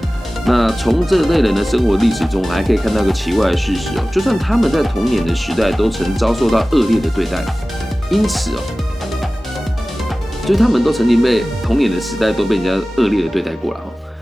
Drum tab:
CC |----------------|----------------|----------------|----------------|
HH |x-oxx-oxx-oxx-ox|x-oxx-oxxooxx-ox|x-oxx-oxx-oxx-ox|x-oxx-oxxooxx-ox|
CP |----x-------x---|--x-x-------x---|----x-------x---|--x-x-------x---|
T2 |----------------|----------------|----------------|----------------|
FT |----------------|----------------|----------------|----------------|
BD |o---o---o---o---|o---o---o---o---|o---o---o---o---|o---o---o---o---|

CC |----------------|----------------|x---------------|----------------|
HH |x-oxx-oxx-oxx-ox|x-oxx-oxxooxx-ox|----------------|----------------|
CP |----x-------x---|--x-x-------x---|----------------|----------------|
T2 |----------------|----------------|--------o-------|----------------|
FT |----------------|----------------|---------o------|----------------|
BD |o---o---o---o---|o---o---o---o---|o---------o-----|----------------|